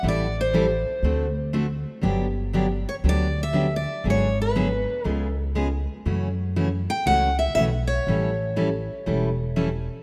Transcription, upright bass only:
X:1
M:4/4
L:1/8
Q:"Swing" 1/4=120
K:Amix
V:1 name="Upright bass" clef=bass
A,,,4 D,,4 | G,,,4 D,,4 | ^G,,,4 C,,4 | F,,4 C,,2 B,,,2 |
A,,,4 E,,,4 |]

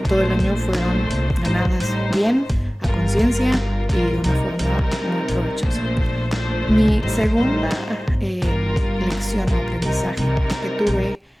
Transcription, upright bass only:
X:1
M:4/4
L:1/16
Q:"Swing 16ths" 1/4=86
K:Gm
V:1 name="Upright bass" clef=bass
B,,,6 C,,2 A,,, z A,,,2 z2 G,,, z | G,,,6 B,,,2 C,, z C,,2 z2 B,,, z | B,,,6 C,,2 A,,, z A,,,2 z2 G,,, z | G,,,6 B,,,2 C,, z C,,2 z2 B,,, z |]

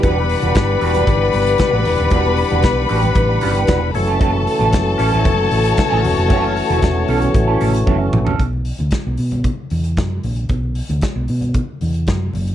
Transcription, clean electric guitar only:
X:1
M:4/4
L:1/16
Q:1/4=115
K:Bm
V:1 name="Clean electric guitar"
[G,DF] z2 [G,DF] z2 [G,DF] [G,DF] z4 z [G,DF] z2 | [G,DF]2 z [G,DF] z2 [G,DF] z3 [G,DF]2 [G,DF] z2 [CEA] | [CEA] z2 [CEA] z2 [CEA] [CEA] z4 z [CEA]2 z | [CEA]2 z [CEA] z2 [CEA] z2 [CEA] [CEA] z [CEA] z2 [CEA] |
z16 | z16 |]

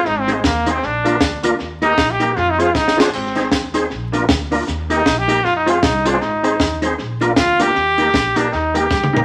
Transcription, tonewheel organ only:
X:1
M:4/4
L:1/8
Q:"Swing" 1/4=156
K:Eb
V:1 name="Tonewheel organ"
z [CEAc] [Ac] [CEAc] z [B,DFB] z [B,DFB] | z [B,EGB] z [B,EGB] [Ac] [CFAc] z [CFAc] | z [CEAc] [Ac] [CEAc] z [B,DFB] z [B,DFB] | z [B,EGB] z [B,EGB] [Ac] [CFAc] z [CFAc] |
z [CEAc] [Ac] [CEAc] z [B,DFB] z [B,DFB] | z [B,EGB] z [B,EGB] [GB] [B,EGB] z [B,EGB] |]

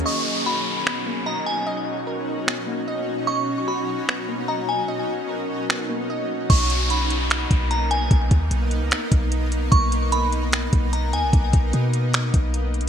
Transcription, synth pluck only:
X:1
M:4/4
L:1/8
Q:1/4=149
K:B
V:1 name="Synth pluck"
d2 F2 B, A, d2 | d2 A2 B, A, d2 | d2 F2 B, A, d2 | d2 A2 B, A, d2 |
z8 | z8 | z8 | z8 |]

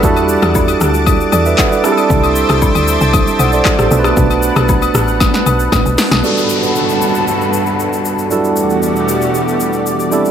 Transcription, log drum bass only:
X:1
M:4/4
L:1/16
Q:1/4=116
K:Em
V:1 name="Log drum bass" clef=bass
E,,3 E,,3 D,,4 E,,2 z4 | C,,3 C,,2 D,,2 C,,2 z B,,,2 z A,,, B,,,2 | B,,,3 B,,,3 A,,,4 B,,,2 A,,, B,,, z B,,, | z16 |
z16 |]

